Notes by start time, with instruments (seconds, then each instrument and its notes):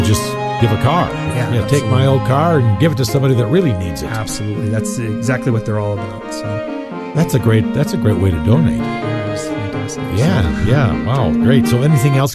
Already playing: violin C#5
0.00 cello A#2, viola F3
0.11 cello C3, viola G#3, violin D#5 C6
0.36 violin G#5
0.59 cello C#3, viola A#3, violin C#5 G#5
0.85 viola C4, violin F5
1.08 cello D#3, viola C#4, violin A#4 D#5
1.34 violin G5
1.57 cello G#2, viola C4, violin C5 G5
2.08 viola C4, violin G#5
3.07 viola G#3, cello F4, violin C5 G#5
3.31 viola G#3, cello D#4, violin C5 G#5
3.56 viola G#3, violin C5 G#5
3.80 viola G#3, cello C#4, violin C5 G#5
4.04 viola D#3, cello C4, violin C#5 G5
4.28 viola D#3, cello C4, violin C#5 G5
4.53 viola G#3, cello A#3, violin C5 D#5
4.77 cello G#3, viola G#3, violin C5 D#5
5.00 viola G#3, cello A#3, violin C5 D#5
5.24 viola G#3, cello C4, violin C5 D#5
5.49 viola G#3, cello G#3, violin C5 D#5
5.74 viola G#3, violin C5 D#5
5.97 viola A#3, cello F4, violin A#4 C#5
6.21 viola A#3, cello D#4, violin A#4 C#5
6.44 viola A#3, violin A#4 C#5
6.67 viola A#3, cello C#4, violin A#4
6.72 violin C#5
6.91 viola F3, cello C4, violin A4 D#5
7.15 viola F3, cello C4, violin A4 D#5
7.39 cello A#3, viola A#3, violin A#4 C#5
7.62 cello G#3, viola A#3, violin A#4 C#5
7.85 cello A#3, viola A#3, violin A#4 C#5
8.09 viola A#3, cello C4, violin A#4 C#5
8.32 viola A#3, cello A#3, violin A#4 C#5
8.56 viola A#3, violin A#4 C#5
8.79 viola D3, cello F4, violin G#4 A#4
9.02 viola D3, cello D#4, violin G#4 A#4
9.26 viola D3, violin G#4 A#4
9.49 viola D3, cello D4, violin G#4 A#4
9.73 viola D3, cello C4, violin G#4 A#4
9.97 viola D3, cello C4, violin G#4 A#4
10.19 viola D#3, cello A#3, violin G4 A#4
10.44 viola D#3, cello G#3, violin G4 A#4
10.67 viola D#3, cello A#3, violin G4 A#4
10.91 viola D#3, cello C4, violin G4 A#4
11.15 viola D3, cello A#3, violin F4 A#4
11.40 viola D3, violin F4 A#4
11.63 viola D#3, cello G4, violin G4 A#4
11.87 viola D#3, cello F4, violin G4 A#4
12.12 viola D#3, violin G4 A#4